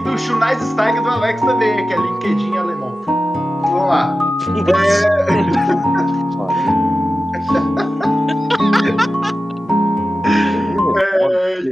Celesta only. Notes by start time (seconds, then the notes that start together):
Already playing: C#6
0.33 C#6
0.87 A#5
1.42 A#5
1.97 C#6
2.52 C#6
3.08 A#5
3.63 G#5
4.20 D#6
4.74 C#6
5.29 A#5
5.56 G#5
5.84 A#5
6.49 A#5
6.68 A5
7.49 C#6
8.04 A5
8.60 C#6
9.14 C#6
9.70 A#5
10.24 A#5
10.78 C6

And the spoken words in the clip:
do Schneidsteiger do Alex também, que é LinkedIn alemão. Vamos lá. É, porque